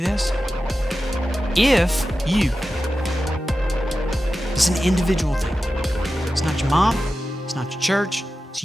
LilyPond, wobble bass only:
\new Staff \with { instrumentName = "Wobble bass" } { \clef bass \time 4/4 \key f \minor \tempo 4 = 140 f,,8 f,,8 ees,,4. c,4 f,,8 | r8 ees,,4 ees,,16 f,,8 des,8. des,8 ees,16 r16 | f,,8 f,,8 ees,,4. c,4 f,,8 | r8 c,4 c,16 ees,4. c,8. |
f,,8 r2. r8 | }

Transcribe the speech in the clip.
this. If you, it's an individual thing. It's not your mom, it's not your church, it's